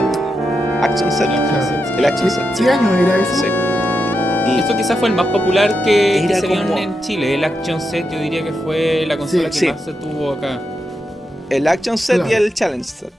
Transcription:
Already playing: D#3 A3 G4
0.33 D2 D3 A#3 F4 G5
1.09 A#3 D4
1.47 D#4
1.83 C2 A3 F4 F5
2.57 A#1 A#3 F#4 C#5
2.61 C#3
2.96 A#3
3.33 F#3 C#4 F#4
3.76 E4
4.14 E3 E4 G5
4.54 D3
4.90 A1 D#3 B3 F#4 F#5
5.29 A3
5.65 F#3 D#4
6.39 F#3 D#4 D#5
7.15 G1 E3 G3 E4 B4
7.53 G5
7.90 C#3 A3 F#5
8.29 E5
8.69 B2 B3 E4 D5
9.10 E5
9.54 F#1 D3 B3 F#4 F#5
11.27 F#1 C#3 A#3 F#4
12.13 B1 F#3 D4 F#4

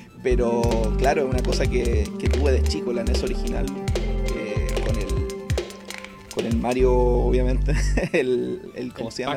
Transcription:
0.31 G1 G3
0.43 A3
0.51 G4
0.64 G1 G3, finger snap, kick, closed hi-hat
0.71 G3, snare
0.84 G3, closed hi-hat
0.92 G4
1.04 G3, finger snap, closed hi-hat
1.12 A3
1.24 G4
1.32 G1 G3, kick
1.38 closed hi-hat
1.45 G3, finger snap
1.52 G3, snare
1.65 G4, kick, closed hi-hat
1.73 G3
1.85 A#1 A3, closed hi-hat
1.93 D2 G4, kick
2.05 G3, closed hi-hat
2.13 G3
2.26 D2 G3, finger snap, kick
2.31 G4, finger snap
2.33 finger snap, snare
2.38 finger snap
2.40 finger snap
2.46 G3, closed hi-hat
2.54 A3
2.66 G4, finger snap, closed hi-hat
2.74 G3
2.87 G3
2.94 G3
3.07 C2 G4, closed hi-hat
3.15 G3, snare
3.27 D1 A3, closed hi-hat
3.35 G4
3.47 G3, closed hi-hat
3.55 F1 G3 C5
3.68 G3, closed hi-hat
3.75 G4
3.88 F1 G3, finger snap, kick, closed hi-hat
3.95 A3, snare
4.08 G4
4.16 G3
4.28 G3, finger snap, closed hi-hat
4.36 G3
4.49 G4
4.56 F1, kick
4.69 A3, finger snap, closed hi-hat
4.71 finger snap
4.73 finger snap
4.75 G4, finger snap
4.77 finger snap, snare
4.80 finger snap
4.83 finger snap
4.86 G3, finger snap, kick, closed hi-hat
4.94 G3, closed hi-hat
5.01 closed hi-hat
5.09 A1 G3, closed hi-hat
5.17 kick
5.30 closed hi-hat
5.50 finger snap, kick, closed hi-hat
5.58 snare
5.70 closed hi-hat
5.90 finger snap, closed hi-hat
5.94 finger snap
5.98 finger snap
6.04 finger snap
6.31 closed hi-hat
6.39 snare
6.51 kick, closed hi-hat
6.72 closed hi-hat
6.79 G1 G3

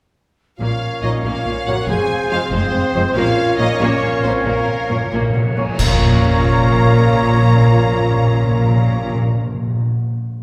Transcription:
0.59 A#1 A#2 A#3 C#4 F4 A#4 C#5 F5
1.02 A#1 A#2 F3 A#3 D#4 C#5 D#5
1.23 A#1 A#2 A#3 F4 F5
1.46 A#1 A#2 A#3
1.67 A#1 A#2 F3 A#3 F#4 C#5 F#5
1.88 F1 F2 G#3 C4 G#4 C5 G#5
2.30 F1 F2 F3 G#3 F4 C5 F5
2.51 F1 F2 G#3 C4 C5
2.73 F1 F2 G#3
2.94 F1 F2 F3 G#3 C5
3.15 A#1 A#2 A#3 C#4 F4 A#4 C#5 F5
3.58 A#1 A#2 F3 A#3 D#4 C#5 D#5
3.68 A#2
3.79 A#1 A#2 A#3 C#4 C#5
3.84 A#2
3.90 A#2
3.97 A#2
4.01 A#1 A#2 A#3
4.13 A#2
4.20 A#1 A#2 F3 A#3 C4 C5
4.24 C5 C#5
4.36 A#2
4.44 A#1 A#2 A#3 A#4
4.52 A#2
4.60 A#2
4.68 A#2
4.76 A#2
4.83 A#2
4.89 A#1 A#2 F3 A#3 C#5
4.98 A#2
5.07 A#2
5.12 A#1 A#2 A#3 F5
5.22 A#2
5.30 A#2
5.34 A#1 A#2 A#3 F#5
5.46 A#2
5.52 A#2
5.57 A#1 A#2 F3 A#3 C#5 G#5
5.69 A#2
5.78 A#1 A#2 F3 A#3 C#4 F4 A#4 C#5 F5 A#5, concert bass drum, crash
5.86 A#2
5.92 A#2
5.99 A#2
6.05 A#2
6.12 A#2
6.18 A#2
6.25 A#2
6.31 A#2
6.38 A#2
6.45 A#2
6.52 A#2
6.58 A#2
6.64 A#2
6.71 A#2
6.77 A#2
6.83 A#2
6.90 A#2
6.96 A#2
7.03 A#2
7.10 A#2
7.16 A#2
7.22 A#2
7.29 A#2
7.35 A#2
7.42 A#2
7.48 A#2
7.54 A#2
7.61 A#2
7.67 A#2
7.86 A#2
7.93 A#2
8.00 A#2
8.06 A#2
8.12 A#2
8.19 A#2
8.25 A#2
8.32 A#2
8.39 A#2
8.45 A#2
8.52 A#2
8.58 A#2
8.64 A#2
8.71 A#2
8.77 A#2
8.83 A#2
8.90 A#2
8.97 A#2
9.03 A#2
9.09 A#2
9.15 A#2
9.22 A#2
9.28 A#2
9.35 A#2
9.41 A#2
9.47 A#2
9.54 A#2
9.61 A#2
9.67 A#2
9.74 A#2
9.80 A#2

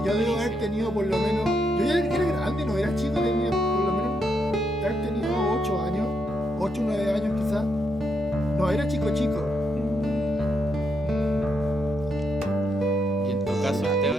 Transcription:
Already playing: D4
0.08 D2 G#4
0.80 A3
1.13 D2 A4
1.46 F4
1.82 D4
2.11 F4 F#4
2.16 D2
2.50 D4
2.86 A3
3.16 D2 F4
3.52 F#4
3.89 D4
4.22 D2 A4
4.54 G#4
4.90 A3
5.23 D2 F#4
5.93 D4
6.27 D2
6.63 D4
6.98 A3
7.30 D2
8.01 D4
8.32 D2
8.68 D4
9.02 A3
9.35 D2
10.03 D4
10.39 D2
10.74 D4
11.09 A3
11.42 D2
12.11 D4
12.45 G2
12.81 B4
13.47 G2 A4
13.84 B4

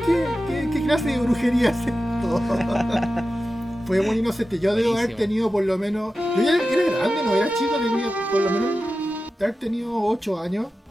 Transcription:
Already playing: A#1
0.01 A#4
0.13 C5
0.25 A#4
0.36 G4
0.49 F4
0.59 D#4
1.04 A#3
6.16 F4
6.59 C5
7.04 A#4
7.48 A#4
7.87 A#4
7.92 G4
8.38 F4
8.81 D#4

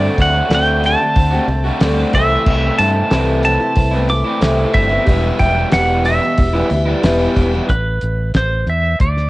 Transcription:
Already playing: D3 A3 C4 D4 F#4 C5 D5
0.18 D2 D3 A3 C4 F#5, kick, open hi-hat
0.33 A3 C4 F#4
0.49 D2 D3 A3 C4 F#4 C5 D5, snare, open hi-hat
0.54 G5
0.81 D3 A3 C4 F#4, open hi-hat
0.86 G4 A5
0.99 A3 C4, muted overdriven electric guitar stroke
1.14 D2 C5 E5, kick, open hi-hat
1.30 A3 C4 F#4 G4
1.48 C2 D3 A3 C4, muted overdriven electric guitar stroke, open hi-hat
1.64 A3 C4 F#4
1.79 D2 D3 G3 A3 C4 F#4 C5 D5, snare, open hi-hat
2.12 C2 C3 E3 A3 C4 E4 A4 B4 C5 E5, kick, open hi-hat
2.29 A3 C4 E4
2.45 C2 C3 E3 A3 C4 E4, kick, crash
2.79 G2 E3 A3 E4 A5, open hi-hat
2.94 A3 C4 E4
3.09 C2 C3 E3 A3 C4 E4 A4 B4 C5, snare, open hi-hat
3.43 E3 A3 C4 E4 A5, open hi-hat
3.47 B3
3.59 A3 E4, muted overdriven electric guitar stroke
3.76 C2 A4 B4 C5, kick, open hi-hat
3.91 A3 B3 C4 E4
4.09 E3 A3 E4 D6, muted overdriven electric guitar stroke, open hi-hat
4.25 A3 C4 E4
4.40 C2 C3 E3 A3 C4 E4 A4 B4 C5, snare, open hi-hat
4.73 G1 E3 A3 C4 E4 E5, kick, open hi-hat
4.89 A3 B3 C4 E4
5.05 E1 E2 B2 E3 G3 B3 E4 G4 B4 E5, kick, open hi-hat
5.39 E1 E3 G3 B3 E4 G5, kick, open hi-hat
5.56 E3 G3 B3 E4
5.70 E1 E2 B2 E3 G4 B4 E5 F#5, snare, open hi-hat
5.74 G3 B3 E4
6.05 E3 G3 B3 E4 E5, open hi-hat
6.21 E3 G3 B3 E4, muted overdriven electric guitar stroke
6.37 E1 G4 B4 E5, kick, open hi-hat
6.53 E3 G3 B3 E4
6.70 D2 E3 G3 B3, muted overdriven electric guitar stroke, open hi-hat
6.74 E4
6.86 E3 G3 B3 E4
6.92 D5
7.03 E1 E2 B2 E3 G3 B3 E4 G4 B4 E5 B5, snare, open hi-hat
7.20 G5
7.35 E1 E3 G3 B3 E4 E5, kick, open hi-hat
7.53 E3 G3 B3 E4
7.69 A1 B4, kick, closed hi-hat
8.01 A1, closed hi-hat
8.34 A1 C5, kick, snare, closed hi-hat
8.67 E2 E5, closed hi-hat
9.00 D2 D5, kick, closed hi-hat
9.17 snare

